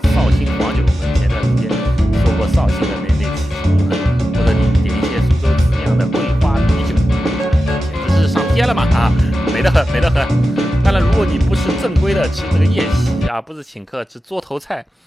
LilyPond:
<<
  \new Staff \with { instrumentName = "Horn section" } { \time 4/4 \key b \minor \tempo 4 = 108 r1 | r1 | r1 | r4 r16 <a fis' cis''>16 r16 <a fis' cis''>16 r8 <a fis' cis''>16 r16 <a fis' cis''>8 r8 |
r1 | r1 | }
  \new Staff \with { instrumentName = "Overdriven electric guitar" } { \time 4/4 \key b \minor <a d' fis' cis''>16 r8 <a d' fis' cis''>16 <a d' fis' cis''>16 r8 <a d' fis' d''>16 r16 <a d' fis' cis''>16 r8 <a d' fis' d''>16 r8 <a d' fis' d''>16 | <a d' fis' cis''>16 r8 <a d' fis' cis''>16 <a d' fis' cis''>16 r8 <a d' fis' d''>16 r16 <a d' fis' cis''>16 r8 <a d' fis' d''>16 r8 <a d' fis' d''>16 | <a d' fis' cis''>16 r8 <a d' fis' cis''>16 <a d' fis' cis''>16 r8 <a d' fis' d''>16 r16 <a d' fis' cis''>16 r8 <a d' fis' d''>16 r8 <a d' fis' d''>16 | <a d' fis' cis''>16 r8 <a d' fis' cis''>16 <a d' fis' cis''>16 r8 <a d' fis' d''>16 r16 <a d' fis' cis''>16 r4 r16 <a d' fis' d''>16 |
<a d' fis' cis''>16 r8 <a d' fis' cis''>16 <a d' fis' cis''>16 r8 <a d' fis' d''>16 r16 <a d' fis' cis''>16 r8 <a d' fis' d''>16 r8 <a d' fis' d''>16 | <a d' fis' cis''>16 r8 <a d' fis' cis''>16 <a d' fis' cis''>16 r8 <a d' fis' d''>16 r16 <a d' fis' cis''>16 r8 <a d' fis' d''>16 r8 <a d' fis' d''>16 | }
  \new Staff \with { instrumentName = "Reed electric piano" } { \clef bass \time 4/4 \key b \minor <d fis a cis'>4. r4 <d fis a cis'>8 r8 <d fis a e'>8 | <d fis a cis'>4. r4 <d fis a d'>8 r8 <d fis a cis'>8 | <cis d fis a cis'>4. r4 <d fis a cis'>8 r8 <d fis a e'>8 | <d fis a cis'>4. r4 <d fis a cis'>8 r8 <d fis a cis'>8 |
<d fis a cis'>4. r4 <d fis a d'>8 r8 <d fis a b>8 | <d fis a cis'>4. r4 <d fis a cis'>8 r8 <d fis a cis'>8 | }
  \new Staff \with { instrumentName = "Fingered electric bass" } { \clef bass \time 4/4 \key b \minor b,,8. r8 b,,16 r16 d,16 b,,16 r16 b,16 r8 b,,16 gis,,16 a,,16 | r8 b,,16 r8. d,8 r8 fis,16 r8 b,16 r16 a,,16 | b,,8. r8 b,,16 r16 d,16 b,,16 r16 b,16 r8 b,,16 gis,,16 a,,16 | r8 b,,16 r8. d,8 r8 fis,16 r8 b,16 r16 a,,16 |
b,,8. r8 b,,16 r16 d,16 b,,16 r16 b,16 r8 b,,16 gis,,16 a,,16 | r8 b,,16 r8. d,8 r8 fis,16 r8 b,16 r16 a,,16 | }
  \new DrumStaff \with { instrumentName = "Drums" } \drummode { \time 4/4 <cymc bd>16 <hh sn>16 <hh bd>16 hh16 sn16 hh16 <hho bd>16 hh16 <hh bd>16 hh16 hh16 hh16 sn16 hh16 <hh bd>16 hh16 | <hh bd>16 <hh sn>16 <hh bd>16 hh16 sn16 hh16 <hho bd>16 hh16 hh16 hh16 hh16 hh16 sn16 <hh bd>16 hh16 hh16 | <hh bd>16 <hh sn>16 <hh bd>16 hh16 sn16 hh16 <hho bd>16 hh16 <hh bd>16 hh16 hh16 hh16 sn16 hh16 <hh bd>16 hh16 | <hh bd>16 <hh sn>16 <hh bd>16 hh16 sn16 hh16 <hho bd>16 hh16 hh16 hh16 hh16 hh16 sn16 <hh bd>16 hh16 hh16 |
<hh bd>16 <hh sn>16 <hh bd>16 hh16 sn16 hh16 <hho bd>16 hh16 <hh bd>16 hh16 hh16 hh16 sn16 hh16 <hh bd>16 hh16 | <hh bd>16 <hh sn>16 <hh bd>16 hh16 sn16 hh16 <hho bd>16 hh16 hh16 hh16 hh16 hh16 sn16 <hh bd>16 hh16 hh16 | }
>>